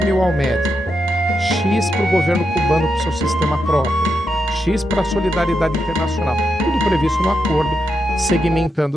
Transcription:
Already playing: C#2 D#5
0.00 F3 F4 F5, high conga, high timbale
0.22 F3 F4 C#5 F5, high conga
0.43 G#3 G#4 B4 C#5, high conga, high timbale
0.65 high conga, high timbale
0.86 F2 F3 F4 F5, high conga
1.08 high conga, high timbale
1.29 G#3 G#4 B4, high conga
1.49 F#2 G#3 G#4 B4 G#5, high conga, high timbale, low timbale
1.71 F3 F4 F5, high conga
1.93 A#3 A#4 C#5 F#5, high conga, high timbale
2.14 A#3 A#4 C#5, high conga
2.35 G#5, high conga, high timbale
2.56 C#2 F3 F4 F5, high conga, high timbale
2.78 A#3 A#4 C#5 A#5, high conga
2.99 A#3 A#4 C#5, high conga, high timbale
3.20 D#2 C6, high conga, high timbale, low timbale
3.42 D#3 D#4 D#5, high conga, high timbale
3.63 D#3 D#4 D#5 C#6, high conga
3.83 G3 G4 A#4 C#6, high conga, high timbale
4.05 high conga, high timbale
4.26 A#1 D#3 D#4 D#5 A#5, high conga
4.48 high conga, high timbale
4.68 G3 G4 A#4, high conga
4.89 G#1 G3 G4 A#4 A#5, high conga, high timbale
5.11 D#3 D#4 D#5, high conga
5.32 G#3 G#4 C5 C6, high conga, high timbale
5.53 G#3 G#4 C5, high conga
5.75 A#5, high conga, high timbale
5.95 D#2 D#3 D#4 D#5, high conga, high timbale
6.17 G#3 G#4 C5 G#5, high conga
6.38 G#3 G#4 C5, high conga, high timbale
6.60 C2 A#5, high conga, high timbale, low timbale
6.81 D#3 D#4 D#5, high conga, high timbale
7.02 D#3 D#4 D#5 C6, high conga
7.23 F#3 F#4 A#4, high conga, high timbale
7.45 A#5, high conga, high timbale
7.65 B1 D#3 D#4 D#5, high conga
7.88 G#5, high conga, high timbale
8.09 F#3 F#4 A4, high conga
8.29 A#1 F#3 F#4 A4 G#5, high conga, high timbale, low timbale
8.51 F3 F4 F5

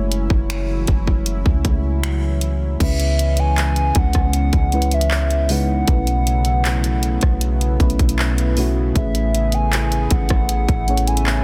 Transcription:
Already playing: F#1 C#3 E3 F#3 G#3 A3 C#4 E4 C#5
0.12 closed hi-hat
0.30 F#1, kick
0.50 finger snap, closed hi-hat
0.87 F#1, kick, closed hi-hat
1.07 kick
1.26 closed hi-hat
1.46 C#2, kick
1.65 G#3 A3 E4, kick, closed hi-hat
2.03 finger snap, closed hi-hat
2.41 closed hi-hat
2.80 C#2 C#3 E3 G#3 B3 C#4 E4 B4 E5, kick, closed hi-hat, crash
3.00 closed hi-hat
3.19 closed hi-hat
3.37 G#5, closed hi-hat
3.58 clap, closed hi-hat
3.76 closed hi-hat
3.95 C#2 F#5, kick, closed hi-hat
4.13 C#2, kick, cross-stick, closed hi-hat
4.33 closed hi-hat
4.53 C#2, kick, closed hi-hat
4.72 C#3 G#3 C#4 E4 B4, closed hi-hat
4.82 closed hi-hat
4.91 E5, closed hi-hat
5.01 closed hi-hat
5.11 clap
5.31 closed hi-hat
5.49 C#3 G#3 D#4 E4 B4 F#5, open hi-hat
5.88 B1 B2 F#3 A3 C#4 E4 B4, kick, closed hi-hat
6.07 closed hi-hat
6.27 closed hi-hat
6.45 closed hi-hat
6.65 clap, closed hi-hat
6.84 closed hi-hat
7.03 closed hi-hat
7.21 B1, kick, cross-stick, closed hi-hat
7.41 closed hi-hat
7.61 closed hi-hat
7.80 B1 B2 A3 C#4 E4 B4, kick, closed hi-hat
7.90 closed hi-hat
7.99 B1, kick, closed hi-hat
8.09 closed hi-hat
8.19 clap
8.38 closed hi-hat
8.57 B2 A3 C#4 E4 F#4, open hi-hat
8.95 A1 A2 A3 C#4 G#4 B4 E5, kick, closed hi-hat
9.15 closed hi-hat
9.35 closed hi-hat
9.52 G#5, closed hi-hat
9.73 clap, closed hi-hat
9.92 closed hi-hat
10.11 A1 F#5, kick, closed hi-hat
10.29 kick, cross-stick, closed hi-hat
10.49 closed hi-hat
10.69 A1, kick, closed hi-hat
10.88 A2 A3 C#4 G#4 C#5, closed hi-hat
10.97 closed hi-hat
11.07 G#5, closed hi-hat
11.17 closed hi-hat
11.26 clap

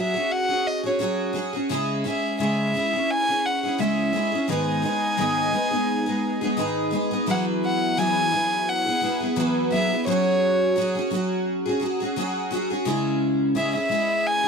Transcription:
Already playing: F#3 C#4 F#4 G#4 E5
0.14 C#4 F#4 G#4
0.32 F#5
0.48 C#4 F#4 G#4
0.67 D#5
0.84 C#4 F#4 G#4 C#5
0.99 F#3 C#4 F#4 G#4
1.33 F#3 C#4 F#4 G#4
1.53 C#4 F#4 G#4
1.69 C#3 G#3 C#4 E4 G#4
2.04 G#3 C#4 E4 G#4 E5
2.39 C#3 G#3 C#4 E4 G#4 E5
2.74 G#3 C#4 E4 G#4
2.93 C#4 E4 G#4
3.11 G#5
3.28 C#4 E4 G#4
3.45 F#5
3.63 C#4 E4 G#4
3.78 C#3 G#3 C#4 E4 G#4 E5
4.13 G#3 C#4 E4 G#4
4.32 C#4 E4 G#4
4.48 G#2 D#3 G#3 B3 D#4 G#4 G#5
4.82 G#3 B3 D#4 G#4
5.17 G#2 D#3 G#3 B3 D#4 G#4
5.52 G#3 B3 D#4 G#4
5.71 G#3 B3 D#4 G#4
6.06 G#3 B3 D#4 G#4
6.41 G#3 B3 D#4 G#4
6.57 G#2 D#3 G#3 B3 D#4 G#4
6.91 G#3 B3 D#4 G#4
7.11 G#3 B3 D#4 G#4
7.26 E3 F#3 B3 E4 G#4 F#5
7.65 F#5
7.97 E3 F#3 B3 E4 G#4 G#5
8.31 F#3 B3 E4 G#4
8.69 F#5
8.86 B3 E4 G#4
9.01 F#3 B3 E4 G#4
9.20 B3 E4 G#4
9.36 E3 F#3 B3 E4 G#4
9.70 F#3 B3 E4 G#4 E5
9.90 B3 E4 G#4
10.06 F#3 C#4 F#4 G#4 C#5
10.76 F#3 C#4 F#4 G#4
10.95 C#4 F#4 G#4
11.10 F#3 C#4 F#4 G#4
11.66 C#4 F#4 G#4
11.80 F#3 C#4 F#4 G#4
12.00 C#4 F#4 G#4
12.16 F#3 C#4 F#4 G#4
12.51 F#3 C#4 F#4 G#4
12.70 C#4 F#4 G#4
12.85 C#3 G#3 C#4 E4 G#4
13.55 C#3 G#3 C#4 E4 G#4 E5
13.75 C#4 E4 G#4 E5
13.89 G#3 C#4 E4 G#4
14.27 G#5
14.43 G#4

